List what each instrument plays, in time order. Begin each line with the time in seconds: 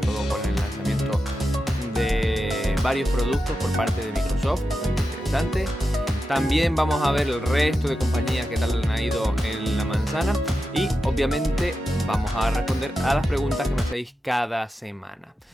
0.03 analog synth bass C#2, analog synth pad C#3 G#3 E4, synth keys G#3 C#4 E4 G#4 C#5, kick, crash, tambourine, shaker
0.16 closed hi-hat, shaker
0.30 synth pluck C#5, open hi-hat, tambourine, shaker
0.44 analog synth bass B1, synth keys G#3 C#4 E4 G#4 C#5, closed hi-hat, shaker
0.58 kick, snare, clap, tambourine, shaker
0.72 closed hi-hat, shaker
0.85 analog synth bass C#2, open hi-hat, tambourine, shaker
0.99 synth keys G#3 C#4 E4 G#4 C#5, closed hi-hat, shaker
1.13 analog synth bass C#2, synth pluck B4, kick, tambourine, shaker
1.27 clap, closed hi-hat, shaker
1.40 analog synth bass C#2, open hi-hat, tambourine, shaker
1.54 synth pluck C#5, closed hi-hat, shaker
1.67 analog synth bass C#3, kick, snare, clap, tambourine, shaker
1.82 closed hi-hat, shaker
1.95 analog synth bass C#2, synth pluck F#5, open hi-hat, tambourine, shaker
2.09 analog synth bass E1, closed hi-hat, shaker
2.23 analog synth bass F#1, analog synth pad F#3 C#4 A#4, synth keys A#3 C#4 F#4 A#4 C#5, kick, shaker
2.36 closed hi-hat, shaker
2.50 synth pluck E5, open hi-hat, tambourine, shaker
2.64 analog synth bass E1, synth keys A#3 C#4 F#4 A#4 C#5, closed hi-hat, shaker
2.78 kick, snare, clap, tambourine, shaker
2.92 closed hi-hat, shaker
3.05 analog synth bass F#1, open hi-hat, tambourine, shaker
3.19 closed hi-hat, shaker
3.33 analog synth bass F#1, synth pluck F#5, kick, tambourine, shaker
3.47 clap, closed hi-hat, shaker
3.60 analog synth bass F#1, open hi-hat, tambourine, shaker
3.74 synth keys A#3 C#4 F#4 A#4 E5, synth pluck F#5, closed hi-hat, shaker
3.88 analog synth bass F#2, kick, snare, clap, tambourine, shaker
4.02 closed hi-hat, shaker
4.15 analog synth bass F#1, synth pluck E5, open hi-hat, tambourine, shaker
4.29 analog synth bass F#1, closed hi-hat, shaker
4.43 analog synth bass G#1, analog synth pad G#3 F#4 B4, synth keys B3 D#4 F#4 G#4 B4, kick, tambourine, shaker
4.57 closed hi-hat, shaker
4.71 synth pluck D#5, open hi-hat, shaker
4.84 analog synth bass F#1, synth keys B3 D#4 F#4 G#4 B4, closed hi-hat, shaker
4.98 kick, snare, clap, tambourine, shaker
5.12 closed hi-hat, shaker
5.26 analog synth bass G#1, open hi-hat, tambourine, shaker
5.39 synth keys B3 D#4 F#4 G#4 B4, closed hi-hat, shaker
5.53 analog synth bass G#1, synth pluck C#5, kick, tambourine, shaker
5.67 clap, closed hi-hat, shaker
5.80 analog synth bass G#1, open hi-hat, tambourine, shaker
5.94 synth pluck D#5, closed hi-hat, shaker
6.08 analog synth bass G#2, kick, snare, clap, tambourine, shaker
6.22 closed hi-hat, shaker
6.35 analog synth bass D#2, analog synth pad D#3 C#4, synth keys C#4 D#4 F#4 A#4 C#5, synth pluck G#5, open hi-hat, tambourine, shaker
6.49 analog synth bass C#2, closed hi-hat, shaker
6.63 analog synth bass D#2, kick, shaker
6.77 closed hi-hat, shaker
6.91 synth pluck F#5, open hi-hat, shaker
7.04 analog synth bass C#2, synth keys C#4 D#4 F#4 A#4 D#5, closed hi-hat, shaker
7.18 kick, snare, clap, tambourine, shaker
7.32 closed hi-hat, shaker
7.46 analog synth bass D#2, open hi-hat, tambourine, shaker
7.60 closed hi-hat, shaker
7.73 analog synth bass D#2, kick, tambourine, shaker
7.87 closed hi-hat, shaker
8.01 analog synth bass D#2, open hi-hat, tambourine, shaker
8.14 synth keys C#4 D#4 F#4 A#4 C#5, closed hi-hat, shaker
8.28 analog synth bass D#3, kick, snare, clap, tambourine, shaker
8.42 closed hi-hat, shaker
8.56 analog synth bass D#2, open hi-hat, tambourine, shaker
8.70 analog synth bass B1, closed hi-hat, shaker
8.83 analog synth bass C#2, analog synth pad C#3 G#3 E4, synth keys G#3 C#4 E4 G#4 C#5, kick, tambourine, shaker
8.97 closed hi-hat, shaker
9.11 synth pluck C#5, open hi-hat, tambourine, shaker
9.24 analog synth bass B1, synth keys G#3 C#4 E4 G#4 C#5, closed hi-hat, shaker
9.38 kick, snare, clap, tambourine, shaker
9.53 closed hi-hat, shaker
9.66 analog synth bass C#2, open hi-hat, tambourine, shaker
9.80 synth keys G#3 C#4 E4 G#4 C#5, closed hi-hat, shaker
9.93 analog synth bass C#2, synth pluck B4, kick, tambourine, shaker
10.07 clap, closed hi-hat, shaker
10.21 analog synth bass C#2, open hi-hat, tambourine, shaker
10.35 synth pluck C#5, closed hi-hat, shaker
10.48 analog synth bass C#3, kick, snare, clap, tambourine, shaker
10.62 closed hi-hat, shaker
10.76 analog synth bass C#2, synth pluck F#5, open hi-hat, tambourine, shaker
10.90 analog synth bass E1, closed hi-hat, shaker
11.03 analog synth bass F#1, analog synth pad F#3 C#4 A#4, synth keys A#3 C#4 F#4 A#4 C#5, kick, shaker
11.17 closed hi-hat, shaker
11.31 synth pluck E5, open hi-hat, tambourine, shaker
11.45 analog synth bass E1, synth keys A#3 C#4 F#4 A#4 C#5, closed hi-hat, shaker
11.58 kick, snare, clap, tambourine, shaker
11.73 closed hi-hat, shaker
11.86 analog synth bass F#1, open hi-hat, tambourine, shaker
12.00 closed hi-hat, shaker
12.14 analog synth bass F#1, synth pluck F#5, kick, tambourine, shaker
12.27 clap, closed hi-hat, shaker
12.41 analog synth bass F#1, open hi-hat, tambourine, shaker
12.55 synth keys A#3 C#4 F#4 A#4 C#5, synth pluck F#5, closed hi-hat, shaker
12.68 analog synth bass F#2, kick, snare, clap, tambourine, shaker
12.82 closed hi-hat, shaker
12.96 analog synth bass F#1, synth pluck E5, open hi-hat, tambourine, shaker
13.10 analog synth bass F#1, closed hi-hat, shaker
13.24 analog synth bass G#1, analog synth pad G#3 F#4 B4, synth keys B3 D#4 F#4 G#4 B4, kick, tambourine, shaker
13.37 closed hi-hat, shaker
13.51 synth pluck D#5, open hi-hat, tambourine, shaker
13.65 analog synth bass F#1, synth keys B3 D#4 F#4 G#4 B4, closed hi-hat, shaker
13.79 kick, snare, clap, tambourine, shaker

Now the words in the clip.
todo con el lanzamiento de varios productos por parte de Microsoft, bastante interesantes. También vamos a ver el resto de compañías que tal han ido en la manzana y obviamente vamos a responder a las preguntas que me hacéis cada semana.